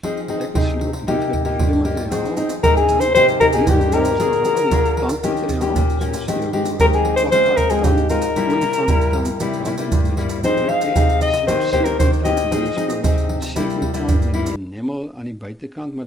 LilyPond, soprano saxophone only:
\new Staff \with { instrumentName = "Soprano saxophone" } { \time 4/4 \key f \minor \tempo 4 = 115 r1 | r4 bes'16 aes'8 c''16 c''8 bes'16 aes'16 g'8 bes'8~ | bes'2~ bes'8 r4. | r4 bes'16 aes'8 c''16 c''8 bes'16 aes'16 g'8 bes'8~ |
bes'2~ bes'8 r4. | c''8 f''4 ees''8 c''8 c''16 bes'16 c''8 ees''8~ | ees''4 r2. | }